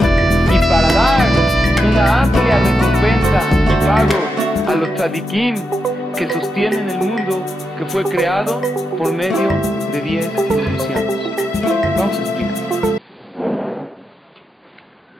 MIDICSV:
0, 0, Header, 1, 7, 480
1, 0, Start_track
1, 0, Key_signature, 1, "major"
1, 0, Tempo, 582524
1, 16, Time_signature, 4, 2, 24, 8
1, 10696, End_track
2, 0, Start_track
2, 0, Title_t, "Muted trumpet"
2, 0, Program_c, 0, 59
2, 33, Note_on_c, 0, 74, 102
2, 410, Note_on_c, 0, 76, 95
2, 422, Note_off_c, 0, 74, 0
2, 504, Note_off_c, 0, 76, 0
2, 512, Note_on_c, 0, 76, 114
2, 989, Note_on_c, 0, 74, 102
2, 1001, Note_off_c, 0, 76, 0
2, 1471, Note_on_c, 0, 71, 89
2, 1483, Note_off_c, 0, 74, 0
2, 1841, Note_off_c, 0, 71, 0
2, 1951, Note_on_c, 0, 69, 94
2, 2325, Note_on_c, 0, 71, 83
2, 2337, Note_off_c, 0, 69, 0
2, 2427, Note_on_c, 0, 69, 88
2, 2439, Note_off_c, 0, 71, 0
2, 2662, Note_off_c, 0, 69, 0
2, 2667, Note_on_c, 0, 69, 88
2, 3349, Note_off_c, 0, 69, 0
2, 10696, End_track
3, 0, Start_track
3, 0, Title_t, "Synth arpeggio sound"
3, 0, Program_c, 1, 84
3, 3857, Note_on_c, 1, 66, 97
3, 3980, Note_off_c, 1, 66, 0
3, 4714, Note_on_c, 1, 67, 88
3, 4812, Note_off_c, 1, 67, 0
3, 4818, Note_on_c, 1, 71, 94
3, 4940, Note_off_c, 1, 71, 0
3, 5057, Note_on_c, 1, 74, 65
3, 5187, Note_off_c, 1, 74, 0
3, 5193, Note_on_c, 1, 71, 70
3, 5286, Note_off_c, 1, 71, 0
3, 5296, Note_on_c, 1, 67, 69
3, 5419, Note_off_c, 1, 67, 0
3, 5432, Note_on_c, 1, 66, 68
3, 5488, Note_off_c, 1, 66, 0
3, 5536, Note_on_c, 1, 67, 68
3, 5659, Note_off_c, 1, 67, 0
3, 5775, Note_on_c, 1, 66, 87
3, 5899, Note_off_c, 1, 66, 0
3, 6633, Note_on_c, 1, 67, 84
3, 6731, Note_off_c, 1, 67, 0
3, 6735, Note_on_c, 1, 71, 95
3, 6859, Note_off_c, 1, 71, 0
3, 6974, Note_on_c, 1, 74, 68
3, 7105, Note_off_c, 1, 74, 0
3, 7114, Note_on_c, 1, 71, 74
3, 7206, Note_off_c, 1, 71, 0
3, 7217, Note_on_c, 1, 67, 64
3, 7340, Note_off_c, 1, 67, 0
3, 7353, Note_on_c, 1, 66, 67
3, 7409, Note_off_c, 1, 66, 0
3, 7458, Note_on_c, 1, 67, 70
3, 7580, Note_off_c, 1, 67, 0
3, 7696, Note_on_c, 1, 64, 91
3, 7820, Note_off_c, 1, 64, 0
3, 8551, Note_on_c, 1, 67, 93
3, 8650, Note_off_c, 1, 67, 0
3, 8655, Note_on_c, 1, 69, 101
3, 8779, Note_off_c, 1, 69, 0
3, 8895, Note_on_c, 1, 72, 67
3, 9026, Note_off_c, 1, 72, 0
3, 9032, Note_on_c, 1, 69, 76
3, 9125, Note_off_c, 1, 69, 0
3, 9135, Note_on_c, 1, 67, 70
3, 9259, Note_off_c, 1, 67, 0
3, 9273, Note_on_c, 1, 64, 73
3, 9329, Note_off_c, 1, 64, 0
3, 9374, Note_on_c, 1, 67, 71
3, 9498, Note_off_c, 1, 67, 0
3, 9615, Note_on_c, 1, 64, 91
3, 9739, Note_off_c, 1, 64, 0
3, 10470, Note_on_c, 1, 65, 89
3, 10570, Note_off_c, 1, 65, 0
3, 10573, Note_on_c, 1, 69, 100
3, 10696, Note_off_c, 1, 69, 0
3, 10696, End_track
4, 0, Start_track
4, 0, Title_t, "Hollow-body jazz guitar"
4, 0, Program_c, 2, 26
4, 1, Note_on_c, 2, 55, 89
4, 11, Note_on_c, 2, 62, 80
4, 22, Note_on_c, 2, 64, 85
4, 30, Note_on_c, 2, 71, 99
4, 353, Note_off_c, 2, 55, 0
4, 358, Note_off_c, 2, 62, 0
4, 363, Note_off_c, 2, 64, 0
4, 367, Note_off_c, 2, 71, 0
4, 379, Note_on_c, 2, 55, 84
4, 390, Note_on_c, 2, 62, 76
4, 398, Note_on_c, 2, 64, 76
4, 409, Note_on_c, 2, 71, 92
4, 705, Note_off_c, 2, 55, 0
4, 710, Note_off_c, 2, 62, 0
4, 714, Note_off_c, 2, 64, 0
4, 720, Note_off_c, 2, 71, 0
4, 722, Note_on_c, 2, 55, 69
4, 732, Note_on_c, 2, 62, 68
4, 741, Note_on_c, 2, 64, 60
4, 752, Note_on_c, 2, 71, 78
4, 1073, Note_off_c, 2, 55, 0
4, 1078, Note_off_c, 2, 62, 0
4, 1083, Note_off_c, 2, 64, 0
4, 1088, Note_off_c, 2, 71, 0
4, 1101, Note_on_c, 2, 55, 85
4, 1109, Note_on_c, 2, 62, 80
4, 1120, Note_on_c, 2, 64, 74
4, 1131, Note_on_c, 2, 71, 97
4, 1554, Note_off_c, 2, 55, 0
4, 1558, Note_off_c, 2, 62, 0
4, 1564, Note_off_c, 2, 64, 0
4, 1569, Note_off_c, 2, 71, 0
4, 1583, Note_on_c, 2, 55, 73
4, 1591, Note_on_c, 2, 62, 61
4, 1602, Note_on_c, 2, 64, 64
4, 1613, Note_on_c, 2, 71, 81
4, 1688, Note_off_c, 2, 55, 0
4, 1692, Note_off_c, 2, 62, 0
4, 1698, Note_off_c, 2, 64, 0
4, 1703, Note_off_c, 2, 71, 0
4, 1925, Note_on_c, 2, 57, 89
4, 1937, Note_on_c, 2, 62, 83
4, 1946, Note_on_c, 2, 66, 85
4, 1955, Note_on_c, 2, 71, 108
4, 2275, Note_off_c, 2, 57, 0
4, 2281, Note_off_c, 2, 62, 0
4, 2285, Note_off_c, 2, 66, 0
4, 2290, Note_off_c, 2, 71, 0
4, 2301, Note_on_c, 2, 57, 88
4, 2311, Note_on_c, 2, 62, 75
4, 2321, Note_on_c, 2, 66, 76
4, 2330, Note_on_c, 2, 71, 97
4, 2626, Note_off_c, 2, 57, 0
4, 2630, Note_off_c, 2, 62, 0
4, 2635, Note_off_c, 2, 66, 0
4, 2640, Note_off_c, 2, 71, 0
4, 2645, Note_on_c, 2, 57, 69
4, 2654, Note_on_c, 2, 62, 63
4, 2665, Note_on_c, 2, 66, 61
4, 2674, Note_on_c, 2, 72, 77
4, 2995, Note_off_c, 2, 57, 0
4, 2999, Note_off_c, 2, 62, 0
4, 3005, Note_off_c, 2, 66, 0
4, 3009, Note_off_c, 2, 72, 0
4, 3019, Note_on_c, 2, 57, 89
4, 3027, Note_on_c, 2, 62, 75
4, 3037, Note_on_c, 2, 66, 81
4, 3047, Note_on_c, 2, 72, 94
4, 3348, Note_off_c, 2, 57, 0
4, 3353, Note_off_c, 2, 62, 0
4, 3358, Note_off_c, 2, 66, 0
4, 3362, Note_off_c, 2, 72, 0
4, 3362, Note_on_c, 2, 57, 69
4, 3371, Note_on_c, 2, 62, 64
4, 3380, Note_on_c, 2, 66, 65
4, 3391, Note_on_c, 2, 72, 79
4, 3502, Note_off_c, 2, 57, 0
4, 3507, Note_off_c, 2, 62, 0
4, 3511, Note_off_c, 2, 66, 0
4, 3517, Note_off_c, 2, 72, 0
4, 3603, Note_on_c, 2, 57, 77
4, 3613, Note_on_c, 2, 62, 71
4, 3622, Note_on_c, 2, 66, 69
4, 3632, Note_on_c, 2, 76, 78
4, 3825, Note_off_c, 2, 57, 0
4, 3826, Note_on_c, 2, 55, 63
4, 3830, Note_off_c, 2, 62, 0
4, 3834, Note_off_c, 2, 66, 0
4, 3840, Note_off_c, 2, 76, 0
4, 3846, Note_on_c, 2, 62, 56
4, 3866, Note_on_c, 2, 66, 57
4, 3885, Note_on_c, 2, 71, 73
4, 7657, Note_off_c, 2, 55, 0
4, 7662, Note_off_c, 2, 62, 0
4, 7665, Note_on_c, 2, 57, 63
4, 7677, Note_off_c, 2, 66, 0
4, 7686, Note_off_c, 2, 71, 0
4, 7686, Note_on_c, 2, 64, 57
4, 7705, Note_on_c, 2, 67, 60
4, 7724, Note_on_c, 2, 72, 69
4, 9576, Note_off_c, 2, 57, 0
4, 9585, Note_on_c, 2, 57, 64
4, 9586, Note_off_c, 2, 64, 0
4, 9596, Note_off_c, 2, 67, 0
4, 9605, Note_on_c, 2, 64, 58
4, 9606, Note_off_c, 2, 72, 0
4, 9624, Note_on_c, 2, 65, 61
4, 9644, Note_on_c, 2, 72, 75
4, 10696, Note_off_c, 2, 57, 0
4, 10696, Note_off_c, 2, 64, 0
4, 10696, Note_off_c, 2, 65, 0
4, 10696, Note_off_c, 2, 72, 0
4, 10696, End_track
5, 0, Start_track
5, 0, Title_t, "String section"
5, 0, Program_c, 3, 48
5, 0, Note_on_c, 3, 55, 62
5, 0, Note_on_c, 3, 59, 63
5, 16, Note_on_c, 3, 50, 69
5, 16, Note_on_c, 3, 64, 78
5, 1902, Note_off_c, 3, 55, 0
5, 1917, Note_off_c, 3, 50, 0
5, 1917, Note_off_c, 3, 64, 0
5, 1936, Note_on_c, 3, 57, 69
5, 1938, Note_on_c, 3, 50, 77
5, 1938, Note_on_c, 3, 66, 81
5, 2864, Note_off_c, 3, 59, 0
5, 2895, Note_on_c, 3, 60, 61
5, 3837, Note_off_c, 3, 57, 0
5, 3838, Note_off_c, 3, 50, 0
5, 3838, Note_off_c, 3, 66, 0
5, 3846, Note_off_c, 3, 60, 0
5, 3855, Note_on_c, 3, 50, 61
5, 3856, Note_on_c, 3, 59, 54
5, 3856, Note_on_c, 3, 66, 62
5, 3857, Note_on_c, 3, 55, 56
5, 7663, Note_off_c, 3, 50, 0
5, 7663, Note_off_c, 3, 59, 0
5, 7663, Note_off_c, 3, 66, 0
5, 7664, Note_off_c, 3, 55, 0
5, 7693, Note_on_c, 3, 48, 61
5, 7694, Note_on_c, 3, 57, 59
5, 7694, Note_on_c, 3, 76, 73
5, 7695, Note_on_c, 3, 55, 61
5, 9596, Note_off_c, 3, 48, 0
5, 9596, Note_off_c, 3, 55, 0
5, 9614, Note_on_c, 3, 48, 60
5, 9614, Note_on_c, 3, 53, 59
5, 10696, Note_off_c, 3, 48, 0
5, 10696, Note_off_c, 3, 53, 0
5, 10696, Note_off_c, 3, 57, 0
5, 10696, Note_off_c, 3, 76, 0
5, 10696, End_track
6, 0, Start_track
6, 0, Title_t, "Fingered electric bass"
6, 0, Program_c, 4, 33
6, 17, Note_on_c, 4, 28, 94
6, 704, Note_off_c, 4, 28, 0
6, 736, Note_on_c, 4, 40, 77
6, 846, Note_off_c, 4, 40, 0
6, 974, Note_on_c, 4, 35, 89
6, 1902, Note_off_c, 4, 35, 0
6, 1935, Note_on_c, 4, 35, 102
6, 2623, Note_off_c, 4, 35, 0
6, 2656, Note_on_c, 4, 30, 80
6, 2766, Note_off_c, 4, 30, 0
6, 2897, Note_on_c, 4, 38, 88
6, 3006, Note_off_c, 4, 38, 0
6, 3137, Note_on_c, 4, 38, 72
6, 3377, Note_off_c, 4, 38, 0
6, 10696, End_track
7, 0, Start_track
7, 0, Title_t, "Drums"
7, 16, Note_on_c, 9, 36, 92
7, 27, Note_on_c, 9, 82, 43
7, 98, Note_off_c, 9, 36, 0
7, 109, Note_off_c, 9, 82, 0
7, 145, Note_on_c, 9, 64, 84
7, 149, Note_on_c, 9, 75, 69
7, 227, Note_off_c, 9, 64, 0
7, 231, Note_off_c, 9, 75, 0
7, 248, Note_on_c, 9, 63, 72
7, 256, Note_on_c, 9, 82, 79
7, 330, Note_off_c, 9, 63, 0
7, 339, Note_off_c, 9, 82, 0
7, 393, Note_on_c, 9, 36, 93
7, 402, Note_on_c, 9, 82, 49
7, 475, Note_off_c, 9, 36, 0
7, 485, Note_off_c, 9, 82, 0
7, 503, Note_on_c, 9, 82, 53
7, 585, Note_off_c, 9, 82, 0
7, 628, Note_on_c, 9, 63, 61
7, 710, Note_off_c, 9, 63, 0
7, 736, Note_on_c, 9, 36, 91
7, 740, Note_on_c, 9, 26, 76
7, 745, Note_on_c, 9, 82, 72
7, 818, Note_off_c, 9, 36, 0
7, 823, Note_off_c, 9, 26, 0
7, 827, Note_off_c, 9, 82, 0
7, 882, Note_on_c, 9, 82, 54
7, 964, Note_off_c, 9, 82, 0
7, 975, Note_on_c, 9, 63, 75
7, 984, Note_on_c, 9, 82, 49
7, 1058, Note_off_c, 9, 63, 0
7, 1066, Note_off_c, 9, 82, 0
7, 1109, Note_on_c, 9, 64, 79
7, 1192, Note_off_c, 9, 64, 0
7, 1216, Note_on_c, 9, 36, 55
7, 1230, Note_on_c, 9, 82, 74
7, 1298, Note_off_c, 9, 36, 0
7, 1312, Note_off_c, 9, 82, 0
7, 1352, Note_on_c, 9, 75, 81
7, 1354, Note_on_c, 9, 63, 52
7, 1363, Note_on_c, 9, 82, 53
7, 1434, Note_off_c, 9, 75, 0
7, 1436, Note_off_c, 9, 63, 0
7, 1445, Note_off_c, 9, 82, 0
7, 1459, Note_on_c, 9, 26, 66
7, 1465, Note_on_c, 9, 82, 47
7, 1541, Note_off_c, 9, 26, 0
7, 1548, Note_off_c, 9, 82, 0
7, 1699, Note_on_c, 9, 75, 78
7, 1706, Note_on_c, 9, 82, 79
7, 1782, Note_off_c, 9, 75, 0
7, 1788, Note_off_c, 9, 82, 0
7, 1835, Note_on_c, 9, 63, 79
7, 1846, Note_on_c, 9, 82, 52
7, 1917, Note_off_c, 9, 63, 0
7, 1929, Note_off_c, 9, 82, 0
7, 1948, Note_on_c, 9, 82, 42
7, 2031, Note_off_c, 9, 82, 0
7, 2068, Note_on_c, 9, 64, 84
7, 2076, Note_on_c, 9, 75, 67
7, 2150, Note_off_c, 9, 64, 0
7, 2158, Note_off_c, 9, 75, 0
7, 2172, Note_on_c, 9, 63, 82
7, 2184, Note_on_c, 9, 82, 77
7, 2255, Note_off_c, 9, 63, 0
7, 2267, Note_off_c, 9, 82, 0
7, 2329, Note_on_c, 9, 82, 58
7, 2412, Note_off_c, 9, 82, 0
7, 2427, Note_on_c, 9, 82, 49
7, 2509, Note_off_c, 9, 82, 0
7, 2561, Note_on_c, 9, 63, 65
7, 2644, Note_off_c, 9, 63, 0
7, 2671, Note_on_c, 9, 82, 85
7, 2753, Note_off_c, 9, 82, 0
7, 2808, Note_on_c, 9, 82, 59
7, 2890, Note_off_c, 9, 82, 0
7, 2896, Note_on_c, 9, 36, 94
7, 2904, Note_on_c, 9, 63, 88
7, 2905, Note_on_c, 9, 82, 44
7, 2979, Note_off_c, 9, 36, 0
7, 2987, Note_off_c, 9, 63, 0
7, 2987, Note_off_c, 9, 82, 0
7, 3044, Note_on_c, 9, 64, 85
7, 3127, Note_off_c, 9, 64, 0
7, 3142, Note_on_c, 9, 82, 77
7, 3225, Note_off_c, 9, 82, 0
7, 3270, Note_on_c, 9, 75, 76
7, 3275, Note_on_c, 9, 63, 62
7, 3285, Note_on_c, 9, 82, 50
7, 3353, Note_off_c, 9, 75, 0
7, 3358, Note_off_c, 9, 63, 0
7, 3368, Note_off_c, 9, 82, 0
7, 3383, Note_on_c, 9, 26, 78
7, 3392, Note_on_c, 9, 82, 49
7, 3465, Note_off_c, 9, 26, 0
7, 3475, Note_off_c, 9, 82, 0
7, 3627, Note_on_c, 9, 82, 80
7, 3709, Note_off_c, 9, 82, 0
7, 3755, Note_on_c, 9, 63, 90
7, 3760, Note_on_c, 9, 82, 54
7, 3838, Note_off_c, 9, 63, 0
7, 3842, Note_off_c, 9, 82, 0
7, 3863, Note_on_c, 9, 82, 43
7, 3945, Note_off_c, 9, 82, 0
7, 3996, Note_on_c, 9, 75, 62
7, 4078, Note_off_c, 9, 75, 0
7, 4103, Note_on_c, 9, 82, 73
7, 4185, Note_off_c, 9, 82, 0
7, 4240, Note_on_c, 9, 82, 47
7, 4322, Note_off_c, 9, 82, 0
7, 4347, Note_on_c, 9, 82, 43
7, 4429, Note_off_c, 9, 82, 0
7, 4583, Note_on_c, 9, 82, 69
7, 4665, Note_off_c, 9, 82, 0
7, 4718, Note_on_c, 9, 82, 45
7, 4801, Note_off_c, 9, 82, 0
7, 4822, Note_on_c, 9, 82, 43
7, 4904, Note_off_c, 9, 82, 0
7, 5068, Note_on_c, 9, 82, 75
7, 5150, Note_off_c, 9, 82, 0
7, 5189, Note_on_c, 9, 75, 70
7, 5205, Note_on_c, 9, 82, 52
7, 5272, Note_off_c, 9, 75, 0
7, 5288, Note_off_c, 9, 82, 0
7, 5301, Note_on_c, 9, 82, 46
7, 5383, Note_off_c, 9, 82, 0
7, 5539, Note_on_c, 9, 75, 61
7, 5541, Note_on_c, 9, 82, 68
7, 5621, Note_off_c, 9, 75, 0
7, 5623, Note_off_c, 9, 82, 0
7, 5680, Note_on_c, 9, 82, 48
7, 5762, Note_off_c, 9, 82, 0
7, 5779, Note_on_c, 9, 82, 42
7, 5861, Note_off_c, 9, 82, 0
7, 5913, Note_on_c, 9, 75, 64
7, 5995, Note_off_c, 9, 75, 0
7, 6024, Note_on_c, 9, 82, 83
7, 6106, Note_off_c, 9, 82, 0
7, 6160, Note_on_c, 9, 82, 56
7, 6243, Note_off_c, 9, 82, 0
7, 6256, Note_on_c, 9, 82, 49
7, 6339, Note_off_c, 9, 82, 0
7, 6506, Note_on_c, 9, 82, 69
7, 6588, Note_off_c, 9, 82, 0
7, 6642, Note_on_c, 9, 82, 49
7, 6724, Note_off_c, 9, 82, 0
7, 6744, Note_on_c, 9, 82, 45
7, 6827, Note_off_c, 9, 82, 0
7, 6982, Note_on_c, 9, 82, 75
7, 7064, Note_off_c, 9, 82, 0
7, 7112, Note_on_c, 9, 75, 55
7, 7124, Note_on_c, 9, 82, 49
7, 7194, Note_off_c, 9, 75, 0
7, 7206, Note_off_c, 9, 82, 0
7, 7229, Note_on_c, 9, 82, 42
7, 7311, Note_off_c, 9, 82, 0
7, 7459, Note_on_c, 9, 82, 66
7, 7541, Note_off_c, 9, 82, 0
7, 7600, Note_on_c, 9, 82, 52
7, 7682, Note_off_c, 9, 82, 0
7, 7704, Note_on_c, 9, 82, 43
7, 7786, Note_off_c, 9, 82, 0
7, 7828, Note_on_c, 9, 64, 80
7, 7830, Note_on_c, 9, 75, 55
7, 7910, Note_off_c, 9, 64, 0
7, 7912, Note_off_c, 9, 75, 0
7, 7941, Note_on_c, 9, 82, 76
7, 7942, Note_on_c, 9, 63, 78
7, 8023, Note_off_c, 9, 82, 0
7, 8024, Note_off_c, 9, 63, 0
7, 8079, Note_on_c, 9, 82, 50
7, 8161, Note_off_c, 9, 82, 0
7, 8182, Note_on_c, 9, 82, 41
7, 8264, Note_off_c, 9, 82, 0
7, 8313, Note_on_c, 9, 63, 59
7, 8396, Note_off_c, 9, 63, 0
7, 8419, Note_on_c, 9, 82, 77
7, 8501, Note_off_c, 9, 82, 0
7, 8549, Note_on_c, 9, 82, 52
7, 8632, Note_off_c, 9, 82, 0
7, 8652, Note_on_c, 9, 63, 83
7, 8658, Note_on_c, 9, 82, 43
7, 8734, Note_off_c, 9, 63, 0
7, 8740, Note_off_c, 9, 82, 0
7, 8790, Note_on_c, 9, 64, 81
7, 8872, Note_off_c, 9, 64, 0
7, 8896, Note_on_c, 9, 82, 69
7, 8978, Note_off_c, 9, 82, 0
7, 9028, Note_on_c, 9, 63, 56
7, 9033, Note_on_c, 9, 75, 58
7, 9036, Note_on_c, 9, 82, 53
7, 9110, Note_off_c, 9, 63, 0
7, 9115, Note_off_c, 9, 75, 0
7, 9118, Note_off_c, 9, 82, 0
7, 9147, Note_on_c, 9, 82, 47
7, 9229, Note_off_c, 9, 82, 0
7, 9379, Note_on_c, 9, 82, 75
7, 9380, Note_on_c, 9, 75, 62
7, 9461, Note_off_c, 9, 82, 0
7, 9462, Note_off_c, 9, 75, 0
7, 9511, Note_on_c, 9, 63, 84
7, 9516, Note_on_c, 9, 82, 51
7, 9593, Note_off_c, 9, 63, 0
7, 9598, Note_off_c, 9, 82, 0
7, 9618, Note_on_c, 9, 82, 48
7, 9700, Note_off_c, 9, 82, 0
7, 9749, Note_on_c, 9, 75, 63
7, 9753, Note_on_c, 9, 64, 76
7, 9831, Note_off_c, 9, 75, 0
7, 9836, Note_off_c, 9, 64, 0
7, 9854, Note_on_c, 9, 63, 78
7, 9868, Note_on_c, 9, 82, 85
7, 9936, Note_off_c, 9, 63, 0
7, 9951, Note_off_c, 9, 82, 0
7, 9995, Note_on_c, 9, 82, 48
7, 10077, Note_off_c, 9, 82, 0
7, 10098, Note_on_c, 9, 82, 48
7, 10180, Note_off_c, 9, 82, 0
7, 10228, Note_on_c, 9, 63, 65
7, 10310, Note_off_c, 9, 63, 0
7, 10348, Note_on_c, 9, 82, 73
7, 10431, Note_off_c, 9, 82, 0
7, 10481, Note_on_c, 9, 82, 49
7, 10563, Note_off_c, 9, 82, 0
7, 10574, Note_on_c, 9, 63, 82
7, 10584, Note_on_c, 9, 82, 46
7, 10657, Note_off_c, 9, 63, 0
7, 10666, Note_off_c, 9, 82, 0
7, 10696, End_track
0, 0, End_of_file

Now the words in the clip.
Y para dar una amplia recompensa y pago a los tzadikim que sostienen el mundo que fue creado por medio de diez enunciados. Vamos a explicar.